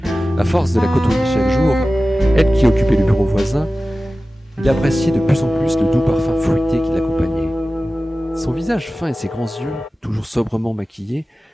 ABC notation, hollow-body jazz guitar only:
X:1
M:4/4
L:1/8
Q:"Swing" 1/4=46
K:Am
V:1 name="Hollow-body jazz guitar"
[F,A,EG]4 [G,CE]4 | [G,CE]8 |]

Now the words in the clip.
À force de la côtoyer chaque jour, elle qui occupait le bureau voisin, il appréciait de plus en plus le doux parfum fruité qui l'accompagnait. Son visage fin et ses grands yeux, toujours sobrement maquillés,